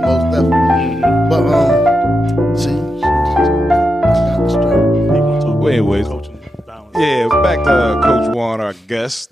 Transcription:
0.03 0.36 E2 soft
0.03 0.53 E5 medium
0.37 1.00 E3 soft
0.37 1.00 C4 soft
0.37 1.01 A4 soft
0.52 0.70 A5 medium
0.69 1.03 G5 medium
1.03 1.36 A1 soft
1.03 1.53 F5 medium
1.37 2.00 F3 soft
1.37 2.00 D4 soft
1.37 2.00 B4 soft
1.53 1.70 E5 medium
1.69 1.87 D5 medium
1.86 2.86 F5 medium
2.04 2.35 A1 soft
2.37 3.00 F3 soft
2.37 3.00 D4 soft
2.37 3.01 B4 soft
3.03 3.36 D2 soft
3.03 3.36 A5 medium
3.36 4.01 F3 soft
3.36 4.01 D4 soft
3.36 4.01 A4 soft
3.36 3.71 G5 medium
3.70 4.04 F5 medium
4.03 4.36 A#1 soft
4.03 4.54 E5 medium
4.37 4.70 F3 soft
4.37 4.70 D4 soft
4.37 4.70 A#4 soft
4.54 4.73 D5 medium
4.71 5.09 A1 soft
4.71 5.07 A3 soft
4.71 5.07 E4 soft
4.71 5.07 G4 soft
4.71 5.09 C#5 medium
5.09 5.37 D3 soft
5.09 5.40 D4 soft
5.09 5.41 F4 soft
5.09 7.15 D5 soft
5.47 5.74 A2 soft
5.86 6.12 D2 soft
6.95 7.30 A4 soft
6.95 7.32 A5 soft
7.31 7.67 D2 soft
7.31 7.65 D5 soft
7.31 7.67 D6 medium
7.67 8.00 A3 soft
7.67 8.01 D4 soft
7.67 8.01 F4 soft
7.67 8.02 F5 soft
7.67 8.03 F6 medium
8.02 8.34 A3 soft
8.02 8.34 D4 soft
8.02 8.34 F4 soft
8.02 8.34 E5 soft
8.02 8.34 E6 medium

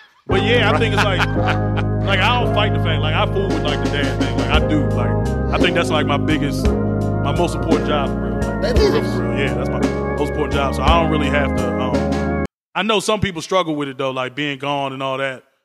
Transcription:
0.29 1.33 G#1 medium
0.29 1.32 G#2 soft
0.29 1.36 D#3 soft
0.29 4.50 G#3 soft
0.29 1.36 A#3 soft
0.29 1.36 C4 soft
0.29 2.41 C4 soft
0.29 1.34 G#4 soft
0.29 1.37 A#4 soft
0.29 1.37 G5 soft
0.29 1.36 G5 soft
1.35 2.39 G#1 medium
1.35 2.38 G#2 soft
1.35 2.42 F#3 soft
1.35 2.42 D#4 soft
1.35 2.40 G#4 soft
1.35 3.48 G#4 soft
1.35 2.43 C5 soft
1.35 1.44 F5 soft
1.44 2.46 F#5 medium
2.39 4.50 G#1 medium
2.39 3.44 G#2 soft
2.39 4.52 F3 soft
2.39 4.52 A#3 soft
2.39 4.49 C#4 soft
2.39 3.49 C#4 soft
2.39 4.49 G#4 soft
2.39 4.50 A#4 soft
2.45 2.50 E5 soft
2.51 4.54 F5 medium
3.49 4.51 C#4 soft
3.49 4.51 F4 soft
3.49 4.15 G#4 medium
3.49 snare soft
3.67 snare soft
3.84 snare medium
4.03 snare medium
4.19 4.55 A#4 medium
4.19 snare medium
4.38 snare medium
4.52 5.24 G#1 medium
4.52 5.55 G#2 soft
4.52 5.55 G#3 soft
4.52 5.39 A#3 medium
4.52 5.56 A#3 soft
4.52 5.56 C4 soft
4.52 5.56 D#4 soft
4.52 5.39 G4 medium
4.52 5.40 G#4 soft
4.52 5.27 G#4 medium
4.52 4.61 A#4 soft
4.52 kick medium
4.52 closed hi-hat medium
4.61 5.43 C5 medium
4.91 closed hi-hat soft
5.24 5.57 C2 medium
5.24 5.61 G4 medium
5.24 closed hi-hat medium
5.58 6.26 G#1 medium
5.58 6.61 C3 soft
5.58 6.07 F#3 soft
5.58 6.45 G#3 soft
5.58 6.08 A#3 soft
5.58 6.45 D#4 soft
5.58 6.45 F#4 soft
5.58 6.33 F#4 medium
5.58 6.46 C5 soft
5.58 snare medium
5.58 closed hi-hat medium
5.62 6.63 C4 soft
5.62 6.30 D#4 soft
5.95 closed hi-hat soft
6.30 6.63 G1 medium
6.30 6.60 D#4 medium
6.30 closed hi-hat medium
6.59 6.66 E4 medium
6.64 7.32 G#1 medium
6.64 7.67 G#2 soft
6.64 7.67 F3 soft
6.64 7.50 G#3 medium
6.64 7.67 A#3 soft
6.64 7.51 C#4 soft
6.64 7.67 C#4 soft
6.64 7.67 D#4 soft
6.64 7.69 F4 medium
6.64 7.51 F4 medium
6.64 6.72 G#4 medium
6.64 kick medium
6.64 closed hi-hat medium
6.72 7.55 A#4 medium
7.01 closed hi-hat soft
7.35 8.37 A#1 medium
7.35 closed hi-hat medium
7.70 8.56 G#3 soft
7.70 8.56 C#4 soft
7.70 8.73 C#4 soft
7.70 8.72 F4 medium
7.70 8.57 F4 soft
7.70 8.43 G#4 medium
7.70 7.78 G#4 soft
7.70 snare medium
7.70 closed hi-hat medium
7.78 8.60 A#4 medium
8.07 closed hi-hat soft
8.41 8.74 A1 medium
8.41 8.74 A#4 medium
8.41 closed hi-hat medium
8.74 9.46 A#1 medium
8.74 9.78 A#2 soft
8.74 9.79 F#3 soft
8.74 9.61 G#3 medium
8.74 9.79 G#3 soft
8.74 8.82 C#4 soft
8.74 9.80 D4 medium
8.74 9.62 F#4 medium
8.74 9.50 G#4 medium
8.74 9.62 A#4 medium
8.74 9.79 C#5 medium
8.74 kick medium
8.74 closed hi-hat medium
8.82 9.65 D4 medium
9.12 closed hi-hat soft
9.46 10.48 C#2 medium
9.46 9.83 F#4 medium
9.46 closed hi-hat medium
9.80 10.13 F#3 soft
9.80 10.13 G#3 soft
9.80 10.67 G#3 soft
9.80 10.84 D4 soft
9.80 10.68 D4 soft
9.80 10.68 F#4 soft
9.80 10.54 G#4 medium
9.80 10.83 C#5 medium
9.80 10.68 C#5 medium
9.80 snare medium
9.80 closed hi-hat medium
10.18 closed hi-hat soft
10.51 10.85 D2 medium
10.51 10.88 A#4 medium
10.51 closed hi-hat medium
10.86 11.54 D#2 medium
10.86 11.89 D#3 soft
10.86 11.73 G#3 medium
10.86 11.89 G#3 soft
10.86 11.73 C4 medium
10.86 11.89 C4 soft
10.86 11.73 D#4 medium
10.86 11.89 D#4 medium
10.86 11.89 G#4 medium
10.86 11.96 C5 medium
10.86 11.74 C5 medium
10.86 kick medium
10.86 closed hi-hat medium
11.23 closed hi-hat soft
11.57 11.90 F2 medium
11.57 closed hi-hat medium
11.92 12.46 D#2 medium
11.92 12.46 C#3 soft
11.92 12.46 F3 soft
11.92 12.46 G#3 soft
11.92 12.46 C#4 soft
11.92 12.46 D#4 soft
11.92 12.46 F4 soft
11.92 12.46 F4 medium
11.92 12.46 G#4 medium
11.92 12.46 C#5 medium
11.92 snare soft
12.11 snare soft

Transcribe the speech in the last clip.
but yeah, I think it's like, like I don't fight the fact. Like I fool with like the dad thing. Like I do. Like I think that's like my biggest, my most important job for real. Like That for real, for real. Yeah, that's my most important job. So I don't really have to. Um, I know some people struggle with it though, like being gone and all that.